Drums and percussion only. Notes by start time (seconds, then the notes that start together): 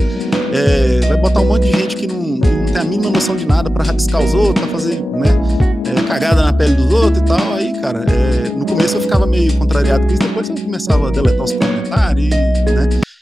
0.20 shaker
0.32 snare, closed hi-hat, shaker
0.55 shaker
0.67 kick, shaker
1.02 closed hi-hat, shaker
1.25 shaker
1.38 shaker
1.62 shaker
1.74 snare, closed hi-hat, shaker
1.96 shaker
2.09 shaker
2.43 kick, closed hi-hat, shaker
2.67 shaker
2.80 shaker
3.03 shaker
3.15 snare, closed hi-hat, shaker
3.38 shaker
3.49 kick, shaker
3.85 closed hi-hat, shaker
4.08 shaker
4.21 shaker
4.45 shaker
4.56 snare, closed hi-hat, shaker
4.79 shaker
4.91 shaker
5.25 kick, closed hi-hat, shaker
5.49 shaker
5.60 kick, shaker
5.85 shaker
5.97 snare, closed hi-hat, shaker
6.20 shaker
6.32 kick, shaker
6.67 closed hi-hat, shaker
6.90 shaker
7.03 shaker
7.27 shaker
7.38 snare, closed hi-hat, shaker
7.61 shaker
7.74 shaker
8.08 kick, closed hi-hat, shaker
8.32 shaker
8.45 shaker
8.68 shaker
8.80 snare, closed hi-hat, shaker
9.03 shaker
9.14 kick, shaker
9.49 closed hi-hat, shaker
9.73 shaker
9.85 shaker
10.09 shaker
10.21 snare, closed hi-hat, shaker
10.43 shaker
10.56 shaker
10.90 kick, closed hi-hat, shaker
11.14 shaker
11.25 kick, shaker
11.50 shaker
11.62 snare, closed hi-hat, shaker
11.85 shaker
11.96 kick, shaker
12.31 closed hi-hat, shaker
12.55 shaker
12.67 shaker
12.91 shaker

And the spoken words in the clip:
É, vai botar um monte de gente que não, que não tem a mínima noção de nada para rabiscar os outros, para fazer, né? É, cagada na pele dos outros e tal. Aí, cara, é, no começo eu ficava meio contrariado com isso, depois eu começava a deletar os comentários, né?